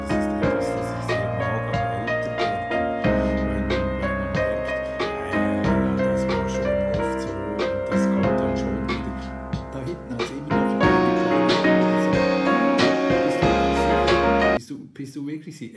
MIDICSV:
0, 0, Header, 1, 5, 480
1, 0, Start_track
1, 0, Tempo, 649351
1, 324, Time_signature, 4, 2, 24, 8
1, 10770, End_track
2, 0, Start_track
2, 0, Title_t, "French horn"
2, 0, Program_c, 0, 60
2, 8004, Note_on_c, 0, 65, 92
2, 8455, Note_off_c, 0, 65, 0
2, 8476, Note_on_c, 0, 63, 90
2, 8727, Note_on_c, 0, 61, 89
2, 8738, Note_off_c, 0, 63, 0
2, 9918, Note_off_c, 0, 61, 0
2, 9923, Note_on_c, 0, 65, 91
2, 10370, Note_off_c, 0, 65, 0
2, 10393, Note_on_c, 0, 65, 93
2, 10770, Note_off_c, 0, 65, 0
2, 10770, End_track
3, 0, Start_track
3, 0, Title_t, "Grand piano"
3, 0, Program_c, 1, 0
3, 0, Control_c, 1, 64, 127
3, 0, Note_on_c, 1, 37, 44
3, 0, Note_on_c, 1, 49, 43
3, 0, Note_on_c, 1, 56, 51
3, 0, Note_on_c, 1, 63, 48
3, 0, Note_on_c, 1, 65, 46
3, 0, Note_on_c, 1, 73, 62
3, 68, Note_off_c, 1, 56, 0
3, 68, Note_on_c, 1, 56, 50
3, 69, Note_off_c, 1, 63, 0
3, 69, Note_on_c, 1, 63, 48
3, 70, Note_off_c, 1, 65, 0
3, 70, Note_on_c, 1, 65, 48
3, 70, Note_on_c, 1, 75, 55
3, 168, Note_off_c, 1, 73, 0
3, 234, Note_off_c, 1, 56, 0
3, 234, Note_off_c, 1, 63, 0
3, 235, Note_off_c, 1, 65, 0
3, 235, Note_off_c, 1, 75, 0
3, 291, Note_off_c, 1, 37, 0
3, 293, Note_off_c, 1, 49, 0
3, 308, Note_on_c, 1, 58, 65
3, 313, Note_on_c, 1, 46, 56
3, 313, Note_on_c, 1, 65, 60
3, 314, Note_on_c, 1, 34, 56
3, 315, Note_on_c, 1, 61, 61
3, 317, Note_on_c, 1, 72, 68
3, 333, Control_c, 1, 64, 0
3, 469, Control_c, 1, 64, 127
3, 806, Note_on_c, 1, 75, 75
3, 949, Note_off_c, 1, 58, 0
3, 952, Note_off_c, 1, 65, 0
3, 953, Note_off_c, 1, 61, 0
3, 954, Note_off_c, 1, 72, 0
3, 1030, Note_off_c, 1, 75, 0
3, 1036, Note_on_c, 1, 73, 65
3, 1271, Note_off_c, 1, 73, 0
3, 1280, Note_on_c, 1, 77, 71
3, 1282, Note_on_c, 1, 73, 52
3, 1532, Note_off_c, 1, 77, 0
3, 1534, Note_on_c, 1, 75, 75
3, 1759, Note_on_c, 1, 77, 78
3, 1779, Note_off_c, 1, 75, 0
3, 1994, Note_off_c, 1, 77, 0
3, 1997, Note_on_c, 1, 58, 51
3, 2003, Note_on_c, 1, 75, 64
3, 2004, Note_on_c, 1, 61, 52
3, 2004, Note_on_c, 1, 65, 53
3, 2005, Note_on_c, 1, 77, 72
3, 2161, Note_off_c, 1, 58, 0
3, 2165, Note_off_c, 1, 61, 0
3, 2165, Note_off_c, 1, 65, 0
3, 2165, Note_off_c, 1, 75, 0
3, 2215, Note_off_c, 1, 46, 0
3, 2216, Note_off_c, 1, 34, 0
3, 2218, Note_off_c, 1, 73, 0
3, 2246, Note_on_c, 1, 48, 50
3, 2246, Note_on_c, 1, 75, 74
3, 2248, Note_on_c, 1, 36, 50
3, 2248, Note_on_c, 1, 56, 58
3, 2251, Note_on_c, 1, 63, 51
3, 2251, Note_on_c, 1, 72, 65
3, 2253, Note_on_c, 1, 60, 51
3, 2255, Note_off_c, 1, 77, 0
3, 2259, Control_c, 1, 64, 0
3, 2369, Control_c, 1, 64, 127
3, 2726, Note_off_c, 1, 72, 0
3, 2737, Note_on_c, 1, 72, 68
3, 2742, Note_off_c, 1, 75, 0
3, 2880, Note_off_c, 1, 56, 0
3, 2882, Note_off_c, 1, 60, 0
3, 2882, Note_off_c, 1, 63, 0
3, 2957, Note_off_c, 1, 72, 0
3, 2977, Note_on_c, 1, 73, 67
3, 3220, Note_off_c, 1, 73, 0
3, 3221, Note_on_c, 1, 72, 53
3, 3227, Note_on_c, 1, 75, 68
3, 3450, Note_off_c, 1, 75, 0
3, 3461, Note_on_c, 1, 75, 71
3, 3699, Note_on_c, 1, 68, 67
3, 3701, Note_off_c, 1, 75, 0
3, 3936, Note_on_c, 1, 56, 58
3, 3939, Note_on_c, 1, 75, 66
3, 3943, Note_on_c, 1, 63, 53
3, 3944, Note_on_c, 1, 60, 51
3, 4089, Note_off_c, 1, 56, 0
3, 4090, Note_off_c, 1, 75, 0
3, 4092, Note_off_c, 1, 60, 0
3, 4092, Note_off_c, 1, 63, 0
3, 4134, Note_off_c, 1, 48, 0
3, 4135, Note_off_c, 1, 36, 0
3, 4142, Note_off_c, 1, 68, 0
3, 4142, Note_off_c, 1, 72, 0
3, 4177, Control_c, 1, 64, 0
3, 4177, Note_on_c, 1, 60, 57
3, 4178, Note_on_c, 1, 55, 59
3, 4179, Note_on_c, 1, 36, 51
3, 4180, Note_on_c, 1, 64, 51
3, 4180, Note_on_c, 1, 70, 63
3, 4181, Note_on_c, 1, 48, 49
3, 4292, Control_c, 1, 64, 127
3, 4429, Note_on_c, 1, 72, 68
3, 4659, Note_off_c, 1, 70, 0
3, 4663, Note_off_c, 1, 72, 0
3, 4670, Note_on_c, 1, 70, 65
3, 4801, Note_off_c, 1, 55, 0
3, 4801, Note_off_c, 1, 60, 0
3, 4802, Note_off_c, 1, 64, 0
3, 4836, Note_on_c, 1, 72, 55
3, 4851, Note_off_c, 1, 70, 0
3, 4886, Note_off_c, 1, 72, 0
3, 4915, Note_on_c, 1, 74, 65
3, 5146, Note_off_c, 1, 74, 0
3, 5165, Note_on_c, 1, 64, 47
3, 5171, Note_on_c, 1, 70, 67
3, 5626, Note_on_c, 1, 72, 63
3, 5640, Note_off_c, 1, 70, 0
3, 5840, Note_off_c, 1, 64, 0
3, 5841, Note_off_c, 1, 72, 0
3, 5850, Note_on_c, 1, 55, 57
3, 5851, Note_on_c, 1, 60, 52
3, 5851, Note_on_c, 1, 64, 50
3, 5852, Note_on_c, 1, 72, 60
3, 6003, Note_off_c, 1, 55, 0
3, 6004, Note_off_c, 1, 60, 0
3, 6004, Note_off_c, 1, 64, 0
3, 6004, Note_off_c, 1, 72, 0
3, 6038, Note_on_c, 1, 73, 44
3, 6059, Note_off_c, 1, 36, 0
3, 6060, Note_off_c, 1, 48, 0
3, 6084, Note_on_c, 1, 60, 52
3, 6086, Note_off_c, 1, 73, 0
3, 6088, Note_on_c, 1, 65, 49
3, 6089, Control_c, 1, 64, 0
3, 6090, Note_on_c, 1, 56, 54
3, 6091, Note_on_c, 1, 72, 60
3, 6092, Note_on_c, 1, 36, 50
3, 6093, Note_on_c, 1, 48, 52
3, 6107, Note_on_c, 1, 68, 44
3, 6241, Control_c, 1, 64, 127
3, 6713, Note_off_c, 1, 60, 0
3, 6715, Note_off_c, 1, 65, 0
3, 6716, Note_off_c, 1, 56, 0
3, 6716, Note_off_c, 1, 72, 0
3, 7508, Note_off_c, 1, 68, 0
3, 7760, Note_on_c, 1, 56, 68
3, 7765, Note_on_c, 1, 60, 62
3, 7769, Note_on_c, 1, 65, 55
3, 7769, Note_on_c, 1, 70, 72
3, 7921, Note_off_c, 1, 56, 0
3, 7923, Note_off_c, 1, 60, 0
3, 7925, Note_off_c, 1, 65, 0
3, 7925, Note_off_c, 1, 70, 0
3, 7982, Note_off_c, 1, 36, 0
3, 7982, Note_off_c, 1, 48, 0
3, 7987, Note_on_c, 1, 73, 94
3, 8002, Note_on_c, 1, 51, 58
3, 8003, Note_on_c, 1, 54, 70
3, 8004, Note_on_c, 1, 66, 74
3, 8006, Note_on_c, 1, 61, 58
3, 8008, Note_on_c, 1, 63, 58
3, 8009, Note_on_c, 1, 39, 61
3, 8010, Note_on_c, 1, 70, 75
3, 8016, Control_c, 1, 64, 0
3, 8161, Control_c, 1, 64, 127
3, 8241, Note_off_c, 1, 54, 0
3, 8242, Note_off_c, 1, 61, 0
3, 8243, Note_off_c, 1, 63, 0
3, 8244, Note_off_c, 1, 70, 0
3, 8354, Note_on_c, 1, 54, 64
3, 8361, Note_on_c, 1, 68, 74
3, 8363, Note_on_c, 1, 63, 57
3, 8364, Note_on_c, 1, 61, 59
3, 8517, Note_off_c, 1, 54, 0
3, 8521, Note_off_c, 1, 68, 0
3, 8522, Note_off_c, 1, 61, 0
3, 8522, Note_off_c, 1, 63, 0
3, 8602, Note_on_c, 1, 54, 81
3, 8602, Note_on_c, 1, 61, 76
3, 8604, Note_on_c, 1, 75, 87
3, 8605, Note_on_c, 1, 63, 77
3, 8686, Note_off_c, 1, 73, 0
3, 8695, Note_off_c, 1, 66, 0
3, 8966, Note_off_c, 1, 63, 0
3, 8977, Note_on_c, 1, 63, 54
3, 8980, Note_on_c, 1, 72, 68
3, 9194, Note_off_c, 1, 63, 0
3, 9211, Note_on_c, 1, 65, 62
3, 9214, Note_on_c, 1, 73, 78
3, 9219, Note_off_c, 1, 72, 0
3, 9233, Note_off_c, 1, 54, 0
3, 9233, Note_off_c, 1, 61, 0
3, 9234, Note_off_c, 1, 75, 0
3, 9431, Note_off_c, 1, 65, 0
3, 9432, Note_off_c, 1, 73, 0
3, 9456, Note_on_c, 1, 66, 60
3, 9461, Note_on_c, 1, 75, 82
3, 9673, Note_off_c, 1, 66, 0
3, 9685, Note_on_c, 1, 72, 76
3, 9692, Note_on_c, 1, 65, 61
3, 9698, Note_off_c, 1, 75, 0
3, 9890, Note_off_c, 1, 51, 0
3, 9894, Note_off_c, 1, 39, 0
3, 9918, Note_on_c, 1, 68, 74
3, 9919, Note_on_c, 1, 49, 57
3, 9919, Note_on_c, 1, 58, 63
3, 9922, Note_on_c, 1, 37, 58
3, 9922, Note_on_c, 1, 53, 72
3, 9922, Note_on_c, 1, 61, 61
3, 9931, Control_c, 1, 64, 0
3, 10071, Control_c, 1, 64, 127
3, 10135, Note_off_c, 1, 65, 0
3, 10155, Note_off_c, 1, 68, 0
3, 10156, Note_off_c, 1, 58, 0
3, 10157, Note_off_c, 1, 53, 0
3, 10157, Note_off_c, 1, 61, 0
3, 10171, Note_on_c, 1, 70, 72
3, 10176, Note_off_c, 1, 72, 0
3, 10177, Note_on_c, 1, 61, 60
3, 10262, Note_off_c, 1, 61, 0
3, 10268, Note_on_c, 1, 53, 69
3, 10272, Note_on_c, 1, 58, 60
3, 10273, Note_on_c, 1, 61, 62
3, 10275, Note_on_c, 1, 68, 73
3, 10410, Note_on_c, 1, 73, 78
3, 10412, Note_off_c, 1, 70, 0
3, 10419, Note_on_c, 1, 65, 64
3, 10431, Note_off_c, 1, 53, 0
3, 10433, Note_off_c, 1, 58, 0
3, 10433, Note_off_c, 1, 61, 0
3, 10434, Note_off_c, 1, 68, 0
3, 10515, Note_on_c, 1, 58, 65
3, 10516, Note_on_c, 1, 56, 71
3, 10521, Note_on_c, 1, 61, 67
3, 10522, Note_on_c, 1, 70, 79
3, 10627, Note_off_c, 1, 73, 0
3, 10632, Note_off_c, 1, 65, 0
3, 10655, Note_on_c, 1, 66, 63
3, 10655, Note_on_c, 1, 75, 95
3, 10770, Note_off_c, 1, 37, 0
3, 10770, Note_off_c, 1, 49, 0
3, 10770, Note_off_c, 1, 56, 0
3, 10770, Note_off_c, 1, 58, 0
3, 10770, Note_off_c, 1, 61, 0
3, 10770, Note_off_c, 1, 66, 0
3, 10770, Note_off_c, 1, 70, 0
3, 10770, Note_off_c, 1, 75, 0
3, 10770, End_track
4, 0, Start_track
4, 0, Title_t, "Upright bass"
4, 0, Program_c, 2, 32
4, 0, Note_on_c, 2, 37, 59
4, 303, Note_off_c, 2, 37, 0
4, 317, Note_on_c, 2, 34, 63
4, 2217, Note_off_c, 2, 34, 0
4, 2254, Note_on_c, 2, 36, 67
4, 4138, Note_off_c, 2, 36, 0
4, 4168, Note_on_c, 2, 36, 71
4, 6053, Note_off_c, 2, 36, 0
4, 6085, Note_on_c, 2, 36, 65
4, 7978, Note_off_c, 2, 36, 0
4, 8006, Note_on_c, 2, 39, 73
4, 9892, Note_off_c, 2, 39, 0
4, 9920, Note_on_c, 2, 37, 77
4, 10770, Note_off_c, 2, 37, 0
4, 10770, End_track
5, 0, Start_track
5, 0, Title_t, "Drums"
5, 79, Note_on_c, 9, 36, 48
5, 80, Note_on_c, 9, 42, 36
5, 153, Note_off_c, 9, 36, 0
5, 154, Note_off_c, 9, 42, 0
5, 320, Note_on_c, 9, 36, 68
5, 321, Note_on_c, 9, 42, 50
5, 394, Note_off_c, 9, 36, 0
5, 395, Note_off_c, 9, 42, 0
5, 563, Note_on_c, 9, 42, 40
5, 637, Note_off_c, 9, 42, 0
5, 797, Note_on_c, 9, 42, 49
5, 803, Note_on_c, 9, 37, 64
5, 871, Note_off_c, 9, 42, 0
5, 877, Note_off_c, 9, 37, 0
5, 1044, Note_on_c, 9, 42, 39
5, 1118, Note_off_c, 9, 42, 0
5, 1282, Note_on_c, 9, 42, 56
5, 1285, Note_on_c, 9, 36, 57
5, 1356, Note_off_c, 9, 42, 0
5, 1359, Note_off_c, 9, 36, 0
5, 1527, Note_on_c, 9, 42, 42
5, 1601, Note_off_c, 9, 42, 0
5, 1764, Note_on_c, 9, 42, 52
5, 1770, Note_on_c, 9, 37, 68
5, 1838, Note_off_c, 9, 42, 0
5, 1844, Note_off_c, 9, 37, 0
5, 2010, Note_on_c, 9, 42, 42
5, 2084, Note_off_c, 9, 42, 0
5, 2246, Note_on_c, 9, 42, 53
5, 2250, Note_on_c, 9, 36, 70
5, 2320, Note_off_c, 9, 42, 0
5, 2324, Note_off_c, 9, 36, 0
5, 2488, Note_on_c, 9, 42, 42
5, 2562, Note_off_c, 9, 42, 0
5, 2729, Note_on_c, 9, 42, 48
5, 2735, Note_on_c, 9, 37, 68
5, 2803, Note_off_c, 9, 42, 0
5, 2809, Note_off_c, 9, 37, 0
5, 2971, Note_on_c, 9, 42, 39
5, 3044, Note_off_c, 9, 42, 0
5, 3210, Note_on_c, 9, 42, 55
5, 3213, Note_on_c, 9, 36, 57
5, 3284, Note_off_c, 9, 42, 0
5, 3287, Note_off_c, 9, 36, 0
5, 3448, Note_on_c, 9, 42, 38
5, 3522, Note_off_c, 9, 42, 0
5, 3687, Note_on_c, 9, 42, 52
5, 3693, Note_on_c, 9, 37, 73
5, 3761, Note_off_c, 9, 42, 0
5, 3767, Note_off_c, 9, 37, 0
5, 3924, Note_on_c, 9, 42, 37
5, 3998, Note_off_c, 9, 42, 0
5, 4167, Note_on_c, 9, 42, 52
5, 4170, Note_on_c, 9, 36, 73
5, 4241, Note_off_c, 9, 42, 0
5, 4244, Note_off_c, 9, 36, 0
5, 4411, Note_on_c, 9, 42, 37
5, 4485, Note_off_c, 9, 42, 0
5, 4644, Note_on_c, 9, 42, 50
5, 4650, Note_on_c, 9, 37, 65
5, 4718, Note_off_c, 9, 42, 0
5, 4724, Note_off_c, 9, 37, 0
5, 4888, Note_on_c, 9, 42, 39
5, 4962, Note_off_c, 9, 42, 0
5, 5125, Note_on_c, 9, 42, 54
5, 5129, Note_on_c, 9, 36, 57
5, 5199, Note_off_c, 9, 42, 0
5, 5203, Note_off_c, 9, 36, 0
5, 5369, Note_on_c, 9, 42, 42
5, 5443, Note_off_c, 9, 42, 0
5, 5605, Note_on_c, 9, 42, 55
5, 5611, Note_on_c, 9, 37, 71
5, 5679, Note_off_c, 9, 42, 0
5, 5685, Note_off_c, 9, 37, 0
5, 5848, Note_on_c, 9, 42, 43
5, 5922, Note_off_c, 9, 42, 0
5, 6083, Note_on_c, 9, 42, 55
5, 6086, Note_on_c, 9, 36, 67
5, 6157, Note_off_c, 9, 42, 0
5, 6160, Note_off_c, 9, 36, 0
5, 6325, Note_on_c, 9, 42, 43
5, 6399, Note_off_c, 9, 42, 0
5, 6564, Note_on_c, 9, 42, 56
5, 6570, Note_on_c, 9, 37, 66
5, 6638, Note_off_c, 9, 42, 0
5, 6644, Note_off_c, 9, 37, 0
5, 6809, Note_on_c, 9, 42, 42
5, 6883, Note_off_c, 9, 42, 0
5, 7045, Note_on_c, 9, 36, 57
5, 7049, Note_on_c, 9, 42, 58
5, 7119, Note_off_c, 9, 36, 0
5, 7123, Note_off_c, 9, 42, 0
5, 7289, Note_on_c, 9, 42, 40
5, 7363, Note_off_c, 9, 42, 0
5, 7530, Note_on_c, 9, 42, 51
5, 7536, Note_on_c, 9, 37, 73
5, 7604, Note_off_c, 9, 42, 0
5, 7610, Note_off_c, 9, 37, 0
5, 7768, Note_on_c, 9, 36, 51
5, 7771, Note_on_c, 9, 42, 41
5, 7842, Note_off_c, 9, 36, 0
5, 7845, Note_off_c, 9, 42, 0
5, 8006, Note_on_c, 9, 36, 90
5, 8008, Note_on_c, 9, 51, 62
5, 8080, Note_off_c, 9, 36, 0
5, 8082, Note_off_c, 9, 51, 0
5, 8247, Note_on_c, 9, 51, 48
5, 8321, Note_off_c, 9, 51, 0
5, 8485, Note_on_c, 9, 51, 56
5, 8491, Note_on_c, 9, 38, 79
5, 8559, Note_off_c, 9, 51, 0
5, 8565, Note_off_c, 9, 38, 0
5, 8730, Note_on_c, 9, 51, 46
5, 8804, Note_off_c, 9, 51, 0
5, 8965, Note_on_c, 9, 36, 68
5, 8967, Note_on_c, 9, 51, 66
5, 9039, Note_off_c, 9, 36, 0
5, 9041, Note_off_c, 9, 51, 0
5, 9207, Note_on_c, 9, 51, 50
5, 9281, Note_off_c, 9, 51, 0
5, 9443, Note_on_c, 9, 51, 69
5, 9449, Note_on_c, 9, 38, 90
5, 9517, Note_off_c, 9, 51, 0
5, 9523, Note_off_c, 9, 38, 0
5, 9683, Note_on_c, 9, 36, 58
5, 9684, Note_on_c, 9, 51, 50
5, 9757, Note_off_c, 9, 36, 0
5, 9758, Note_off_c, 9, 51, 0
5, 9922, Note_on_c, 9, 36, 90
5, 9923, Note_on_c, 9, 51, 72
5, 9996, Note_off_c, 9, 36, 0
5, 9997, Note_off_c, 9, 51, 0
5, 10165, Note_on_c, 9, 51, 50
5, 10239, Note_off_c, 9, 51, 0
5, 10397, Note_on_c, 9, 51, 61
5, 10403, Note_on_c, 9, 38, 79
5, 10471, Note_off_c, 9, 51, 0
5, 10477, Note_off_c, 9, 38, 0
5, 10639, Note_on_c, 9, 51, 48
5, 10712, Note_off_c, 9, 51, 0
5, 10770, End_track
0, 0, End_of_file